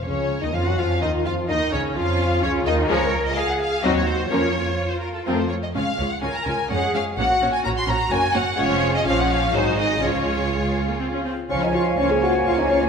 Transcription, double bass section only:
X:1
M:3/4
L:1/16
Q:1/4=126
K:Ebdor
V:1 name="Double bass section" clef=bass
D,,3 E,, F,, G,, F,,2 E,,2 F,,2 | E,,2 D,,2 F,,4 D,,2 E,,2 | D,,4 z4 E,,4 | F,,4 z4 F,,4 |
[K:Db] D,,2 D,,2 D,,2 D,,2 F,,2 F,,2 | B,,,2 B,,,2 B,,,2 B,,,2 G,,,2 G,,,2 | F,,,4 B,,,4 A,,,4 | D,,8- D,,2 z2 |
D,,4 D,,4 D,,4 |]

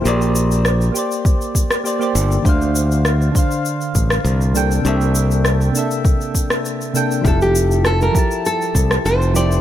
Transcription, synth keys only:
X:1
M:4/4
L:1/16
Q:1/4=100
K:Cmix
V:1 name="Synth keys"
[B,Gcd]6 [B,Gcd]6 [B,Gcd] [B,Gcd]3 | [D,Dcf]6 [D,Dcf]8 [C,B,DAg]2 | [C,B,DAe]6 [C,B,DAe]8 [C,B,DAg]2 | [F,EGA]6 [F,EGa]8 [F,EGc]2 |]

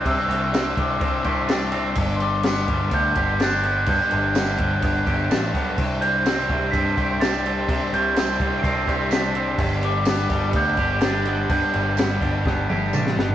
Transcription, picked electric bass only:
X:1
M:4/4
L:1/16
Q:1/4=126
K:G
V:1 name="Picked electric bass" clef=bass
C, z C,,4 C,,2 C,,2 C,,6 | G,,,6 G,,,2 D,,2 G,,,6 | G,, z G,,,4 G,,,2 G,,,2 G,,,2 A,,,2 B,,,2 | C,,6 C,,2 G,,2 C,,6 |
C, z C,,4 C,,2 C,,2 C,,6 | G,,,6 G,,,2 D,,2 G,,,6 | G,, z G,,,4 G,,,2 G,,,2 G,,,2 A,,,2 G,,,2 |]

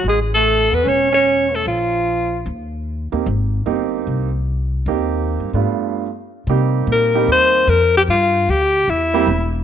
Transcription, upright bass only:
X:1
M:4/4
L:1/8
Q:"Swing" 1/4=150
K:Cphr
V:1 name="Upright bass" clef=bass
=A,,,3 =E,, =E,,,4 | B,,,4 E,,3 E,, | A,,,2 G,,,2 C,,4 | E,,2- (3E,, G,, A,, z4 |
C,2 B,,2 E,,2 F,,2 | G,,2 =D,,2 =E,,2 =E,,,2 |]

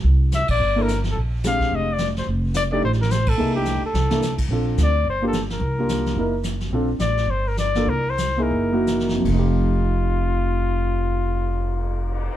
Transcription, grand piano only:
X:1
M:4/4
L:1/8
Q:"Swing" 1/4=216
K:Fmix
V:1 name="Grand piano"
z4 z [B,D=EA] z2 | z2 [_A,CDG]3 z3 | z3 [A,DEG] z4 | [B,E=E_A] [=A,D_EG]2 z2 [B,D=E=A] z2 |
[CDFA]3 z2 [B,DFG] z2 | z [B,DFG]3 [B,E=EB] z3 | [CDFA] z6 [B,DFA] | z3 [B,^D=E^G]2 [B,_E_F_G]3 |
[F,,F,A,EG]8- | [F,,F,A,EG]8 |]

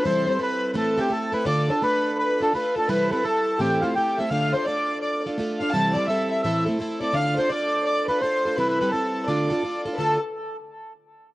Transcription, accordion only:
X:1
M:4/4
L:1/16
Q:"Swing" 1/4=169
K:Ddor
V:1 name="Accordion"
c2 c2 B3- B/2 B/2 A2 G2 A2 B2 | d2 A2 B4 B2 A2 B2 A2 | B2 B2 A4 G2 F2 G2 e2 | f2 c2 d4 d2 z4 f2 |
a2 d2 e2 e2 e2 z4 d2 | f2 c2 d4 d2 B2 c4 | (3B2 B2 B2 A4 d6 z2 | A2 z12 z2 |]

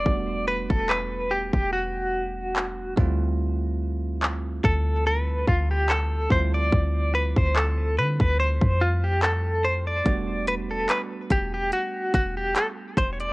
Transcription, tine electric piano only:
X:1
M:4/4
L:1/8
Q:"Swing 16ths" 1/4=72
K:Ephr
V:1 name="Tine electric piano"
[G,A,B,D^F]6- [G,A,B,DF] [G,A,CE=F]- | [G,A,CEF]6- [G,A,CEF] [G,A,CEF]- | [G,A,CEF]6- [G,A,CEF] z | [G,A,B,D^F]8 |]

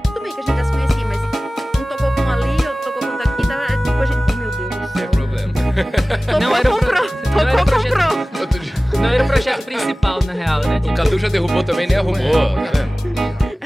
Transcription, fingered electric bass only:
X:1
M:4/4
L:1/16
Q:"Swing 16ths" 1/4=71
K:C#dor
V:1 name="Fingered electric bass" clef=bass
z2 C,,2 G,,,2 z3 B,,, A,,,2 z4 | z G,,, A,,,2 G,,,3 z G,,,2 B,,, z G,,,2 z2 | z2 C,,2 G,,,2 z3 B,,, A,,,2 z4 | z G,,, A,,,2 G,,,3 z G,,,2 B,,, z G,,,3 z |]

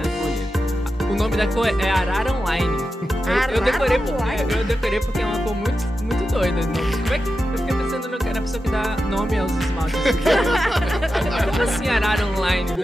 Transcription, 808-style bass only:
X:1
M:4/4
L:1/16
Q:"Swing 16ths" 1/4=94
K:Gm
V:1 name="808-style bass" clef=bass
G,,,3 B,,,4 G,,,3 B,,,2 G,,,2 F,,,2 | z3 F,,,3 F,,,2 D,,,2 A,,,3 F,,,2 D,,, | G,,,3 B,,,4 G,,,3 B,,,2 G,,,2 F,,,2 | z3 F,,,3 F,,,2 D,,,2 A,,,3 F,,,2 D,,, |
G,,,3 B,,,4 G,,,3 B,,,2 G,,,2 F,,,2 |]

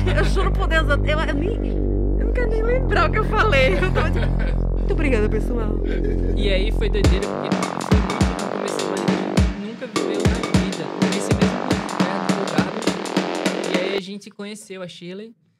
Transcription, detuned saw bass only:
X:1
M:4/4
L:1/16
Q:"Swing 16ths" 1/4=103
K:Fmix
V:1 name="Detuned saw bass" clef=bass
G,,,16 | F,,,16- | F,,,16 | G,,, G,,,3 F,,,6 G,,,3 G,,,3 |
z4 F,,,6 G,,,3 G,,, G,,,2 | F,,, F,,,3 E,,,6 F,,,3 F,,,3 |]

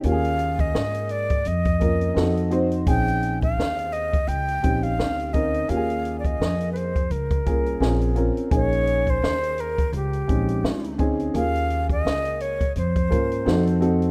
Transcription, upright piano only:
X:1
M:4/4
L:1/8
Q:"Swing 16ths" 1/4=85
K:Bbdor
V:1 name="Upright piano"
[B,DFGA]4 z [B,DFB] [CE_G=A] [CEGc] | [CDEA]4 z [CDEG]2 [CDEB] | [B,DFGA]4 z [B,DFA] [CDFA] [CDFB] | [B,DEA]4 z [A,CDE]2 [CDEA] |
[B,DFA]4 z [B,DFB] [CE_G=A] [CEGA] |]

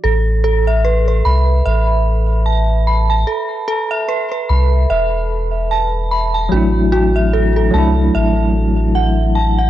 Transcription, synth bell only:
X:1
M:4/4
L:1/16
Q:"Swing 16ths" 1/4=74
K:Ador
V:1 name="Synth bell"
A z A e B B b2 e z3 a2 b a | A z A e B B b2 e z3 a2 b a | F z F e A A a2 e z3 f2 a f |]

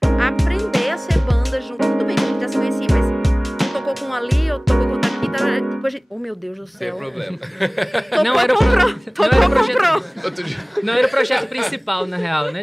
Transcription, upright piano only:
X:1
M:4/4
L:1/8
Q:"Swing 16ths" 1/4=84
K:A#phr
V:1 name="Upright piano"
[G,^B,CDA]4- [G,B,CDA] [G,B,CDA] [G,B,CDA] [G,B,CDA] | [G,B,CFA]4- [G,B,CFA] [G,B,CFA]2 [G,B,CFA] | z8 | [G,B,CFA] z [G,B,CFA] z4 z |]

